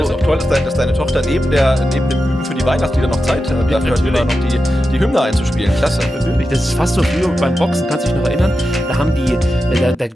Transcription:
Already playing: F1 F2 F3 A#3 C4 F4 C5 D5 F5 F6
0.06 closed hi-hat, shaker
0.21 F1 G#3 C4 F4, kick
0.40 F1, closed hi-hat, shaker
0.55 G#3 G4, clap, closed hi-hat, shaker
0.74 F1, shaker
0.89 kick
1.08 F1, closed hi-hat, claves, shaker
1.23 F4, closed hi-hat, shaker
1.43 shaker
1.57 C2 G#3 C4 F4, kick, clap
1.76 closed hi-hat, shaker
1.91 G#3, closed hi-hat, shaker
2.11 closed hi-hat, claves, shaker
2.26 C4
2.32 G#4
2.45 closed hi-hat, shaker
2.59 F1 F2, closed hi-hat, shaker
2.79 closed hi-hat, shaker
2.93 F1 G#3 C4 F4, kick
3.13 F1, closed hi-hat, shaker
3.28 G#3, clap, closed hi-hat, shaker
3.47 F1, shaker
3.61 kick
3.81 F1, closed hi-hat
3.96 F4, kick, closed hi-hat, shaker
4.16 shaker
4.30 C2 G#3 C4 F4, clap, claves
4.50 closed hi-hat, shaker
4.64 G#3, closed hi-hat, shaker
4.84 closed hi-hat, shaker
4.98 C4
5.18 closed hi-hat
5.32 A#1 A#2 A#3, kick, closed hi-hat, shaker
5.52 closed hi-hat, shaker
5.66 A#1 C4 D4 F4, kick
5.86 A#1, closed hi-hat, shaker
6.01 C4, clap, closed hi-hat, shaker
6.15 F4
6.20 A#1, shaker
6.30 C5
6.34 kick
6.54 A#1, closed hi-hat, claves, shaker
6.66 F4 D5, shaker
6.89 shaker
6.93 shaker
6.99 F2 C4 D4, kick, shaker
7.03 F4, clap, shaker
7.06 clap
7.09 clap, shaker
7.12 clap
7.15 clap, shaker
7.18 clap
7.21 clap, closed hi-hat, shaker
7.36 C4, closed hi-hat, shaker
7.57 closed hi-hat, claves, shaker
7.71 D4
7.91 closed hi-hat, shaker
8.05 A#1 A#2, closed hi-hat, shaker
8.25 closed hi-hat, shaker
8.39 A#1 C4 D4 F4, kick
8.58 A#1, closed hi-hat, claves, shaker
8.74 C4, clap, closed hi-hat, shaker
8.92 A#1, shaker
9.08 kick
9.26 A#1, closed hi-hat, shaker
9.41 F4, kick, closed hi-hat, shaker
9.61 shaker
9.76 F2 C4 D4 F4, clap, claves

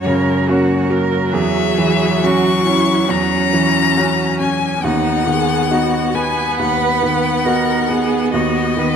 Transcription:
Already playing: F#2 F#3 C#5
0.07 C#3 A#4
0.49 A#3 C#4 F#4
0.91 A#3 A#4
1.33 E2 G#4 E5
1.78 E3
2.24 C#4 F#4 C#6
2.66 C#4 E4
3.08 E2 C#4 A#5
3.53 E3
3.97 C#4 F#4
4.39 C#4 G#5
4.83 D#2 B3 D#4 F#5
5.27 D#3 G#4
5.71 B3 D#4 F#4
6.14 B3 B4 G#5
6.59 D#2 F#5
7.03 D#3
7.45 B3 D#4 F#4 A#4
7.89 B3 G#4
8.33 D#2 F#4 D#5
8.77 D#3 B4

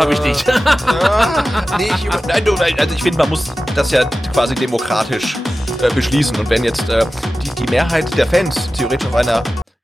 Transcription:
0.01 B1, closed hi-hat, shaker
0.12 F#4, kick, snare, closed hi-hat, shaker
0.24 B1 F#4, closed hi-hat, mid tom, shaker
0.34 B1, open hi-hat, shaker
0.40 closed hi-hat
0.46 B1 F#4, closed hi-hat, shaker
0.56 B3, kick, snare, closed hi-hat, mid tom, shaker
0.68 B1 B3, closed hi-hat, shaker
0.79 B1, open hi-hat, shaker
0.90 B1 F#4, closed hi-hat, mid tom, shaker
1.01 F#4, kick, snare, closed hi-hat, shaker
1.12 B1, closed hi-hat, shaker
1.23 B1 F#4, open hi-hat, mid tom, shaker
1.35 B1 B3, closed hi-hat, shaker
1.45 B3, kick, snare, closed hi-hat, shaker
1.57 F#1, closed hi-hat, mid tom, shaker
1.67 B1 F#4, open hi-hat, shaker
1.79 B1 F#4, closed hi-hat, shaker
1.90 kick, snare, closed hi-hat, mid tom, shaker
2.01 B1 F#4, closed hi-hat, shaker
2.12 B1 B3, open hi-hat, shaker
2.18 closed hi-hat
2.23 B1 B3, closed hi-hat, mid tom, shaker
2.34 kick, snare, closed hi-hat, shaker
2.46 B1 F#4, closed hi-hat, shaker
2.56 B1 F#4, open hi-hat, mid tom, shaker
2.68 B1, closed hi-hat, shaker
2.79 F#4, kick, snare, closed hi-hat, shaker
2.90 B1 B3, closed hi-hat, mid tom, shaker
3.01 B1 B3, open hi-hat, shaker
3.12 B1, closed hi-hat, shaker
3.23 F#4, kick, snare, closed hi-hat, mid tom, shaker
3.35 F#1 F#4, closed hi-hat, shaker
3.45 B1, open hi-hat, shaker
3.57 B1 F#4, closed hi-hat, mid tom, shaker
3.68 B3, kick, snare, closed hi-hat, shaker
3.79 B1 B3, closed hi-hat, shaker
3.90 B1, open hi-hat, mid tom, shaker
3.96 closed hi-hat
4.01 B1 F#4, closed hi-hat, shaker
4.12 F#4, kick, snare, closed hi-hat, shaker
4.23 B1, closed hi-hat, mid tom, shaker
4.34 B1 F#4, open hi-hat, shaker
4.46 B1 B3, closed hi-hat, shaker
4.56 B3, snare, closed hi-hat, mid tom, shaker
4.68 closed hi-hat, shaker
4.79 F#4, open hi-hat, shaker
4.90 F#4, closed hi-hat, mid tom, shaker
5.01 snare, closed hi-hat, shaker
5.12 F#4, snare, closed hi-hat, shaker
5.23 B3, snare, open hi-hat, mid tom, shaker
5.35 B3, snare, closed hi-hat, shaker
5.45 B3, kick, snare, closed hi-hat, crash, shaker
5.57 B1, closed hi-hat, shaker
5.68 B1 F#4, open hi-hat, mid tom, shaker
5.73 closed hi-hat
5.79 B1 F#4, closed hi-hat, shaker
5.90 kick, snare, closed hi-hat, shaker
6.01 B1 F#4, closed hi-hat, mid tom, shaker
6.12 B1 B3, open hi-hat, shaker
6.24 B1 B3, closed hi-hat, shaker
6.34 kick, snare, closed hi-hat, mid tom, shaker
6.46 B1 F#4, closed hi-hat, shaker
6.56 B1 F#4, open hi-hat, shaker
6.68 B1, closed hi-hat, mid tom, shaker
6.79 F#4, kick, snare, closed hi-hat, shaker
6.90 F#1 B3, closed hi-hat, shaker
7.01 B1 B3, open hi-hat, mid tom, shaker
7.12 B1, closed hi-hat, shaker
7.23 F#4, kick, snare, closed hi-hat, shaker
7.35 B1 F#4, closed hi-hat, mid tom, shaker
7.45 B1, open hi-hat, shaker
7.51 closed hi-hat
7.57 B1 F#4, closed hi-hat, shaker
7.67 B3, kick, snare, closed hi-hat, mid tom, shaker
7.79 B1 B3, closed hi-hat, shaker
7.90 B1, open hi-hat, shaker
8.01 B1 F#4, closed hi-hat, mid tom, shaker
8.12 F#4, kick, snare, closed hi-hat, shaker
8.23 B1, closed hi-hat, shaker
8.34 B1 F#4, open hi-hat, mid tom, shaker
8.46 B1 B3, closed hi-hat, shaker
8.56 B3, kick, snare, closed hi-hat, shaker
8.68 F#1, closed hi-hat, mid tom, shaker
8.79 B1 F#4, open hi-hat, shaker
8.90 B1 F#4, closed hi-hat, shaker
9.01 kick, snare, closed hi-hat, mid tom, shaker
9.12 B1 F#4, closed hi-hat, shaker
9.23 B1 B3, open hi-hat, shaker
9.29 closed hi-hat
9.35 B1 B3, closed hi-hat, mid tom, shaker
9.45 kick, snare, closed hi-hat, shaker
9.57 B1 F#4, closed hi-hat, shaker

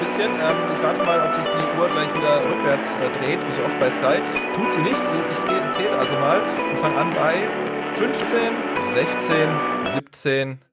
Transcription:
Already playing: B1 B2 F#3 B3 D4 B4
0.09 snare
0.21 B2 F#3 B3 D4, closed hi-hat
0.35 F#3 B3 D4
0.49 B1 B2 F#3 B3 D4 D5, kick, snare, closed hi-hat
0.63 F#3 B3 D4
0.76 B2 F#3 B3 D4, closed hi-hat
0.91 D2
1.00 G2 D5
1.04 G1 D3 G3 B3 D4 E5, kick, closed hi-hat
1.18 G3 B3 D4
1.31 G1 D3 G3 B3 D4, closed hi-hat
1.45 G2 G3 B3 D4 D5
1.59 G1 G2 D3 G3 B3 D4, kick, snare, closed hi-hat
1.86 G1 D3 G3 B3 D4, closed hi-hat
1.91 D5
2.02 G3 B3 D4
2.15 A1 A2 E3 A3 C4 E4 B4, kick, closed hi-hat
2.31 snare
2.43 A2 E3 A3 C4 E4, closed hi-hat
2.59 A3 C4 E4
2.70 A1 A2 E3 A3 C4 E4, kick, snare, closed hi-hat
2.86 A3 C4 E4
2.98 D2 D3 F#3 A3, closed hi-hat
3.02 D4
3.11 D2
3.26 D3, kick, closed hi-hat
3.41 F#3 A3 D4
3.54 D2 D3 F#3 A3 D4, closed hi-hat
3.66 D3 A3 D4
3.71 F#3
3.81 D2 D3 F#3 A3 D4, kick, snare, closed hi-hat
4.08 D3 F#3 A3 D4, closed hi-hat
4.21 F#3 A3 D4
4.35 B1 B2 F#3 B3 D4 B4, kick, closed hi-hat
4.62 B2 F#3 B3 D4, closed hi-hat
4.77 F#3 B3 D4
4.90 B1 B2 F#3 B3 D4 D5, kick, snare, closed hi-hat
5.05 F#3 B3 D4
5.18 B2 F#3 B3 D4, closed hi-hat
5.33 A1
5.47 G1 G2 D3 G3 B3 D4 E5, kick, closed hi-hat
5.61 G3 B3 D4
5.74 G1 D3 G3 B3 D4 D5, closed hi-hat
5.87 G2 G3 B3 D4
6.02 G1 G2 D3 G3 B3 D4 D5, kick, snare, closed hi-hat
6.29 E2 D3 G3 B3 D4, closed hi-hat
6.42 G3 B3 D4
6.56 A1 A2 E3 A3 C4 E4 B4, kick, closed hi-hat
6.83 A2 E3 A3 C4 E4, closed hi-hat
6.99 A3 C4 E4
7.11 A1 A2 E3 A3 C4 E4, kick, snare, closed hi-hat
7.26 A3 C4 E4
7.39 D2 D3 F#3 A3 D4, closed hi-hat
7.53 D2
7.67 D3, kick, closed hi-hat
7.81 F#3 A3 D4
7.94 D2 D3 F#3 A3 D4, closed hi-hat
8.07 D3 F#3 A3 D4
8.21 D2 D3 F#3 A3 D4, kick, snare, closed hi-hat
8.48 F#2 D3 F#3 A3 D4, closed hi-hat
8.62 F#3 A3 D4
8.76 B1 B2 F#3 B3 D4 B4, kick, closed hi-hat
8.91 snare
9.03 B2 F#3 B3 D4, closed hi-hat
9.20 F#3 B3 D4
9.31 B1 B2 F#3 B3 D4 D5, kick, snare, closed hi-hat
9.46 F#3 B3 D4
9.58 B2 F#3 B3 D4, closed hi-hat
9.71 B1
9.84 G1 G2 D3 G3 B3 D4 E5, kick, closed hi-hat

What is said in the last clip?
bisschen. Ähm, ich warte mal, ob sich die Uhr gleich wieder rückwärts äh, dreht, wie so oft bei Sky. Tut sie nicht. Ich zähle also mal und fange an bei 15, 16, 17,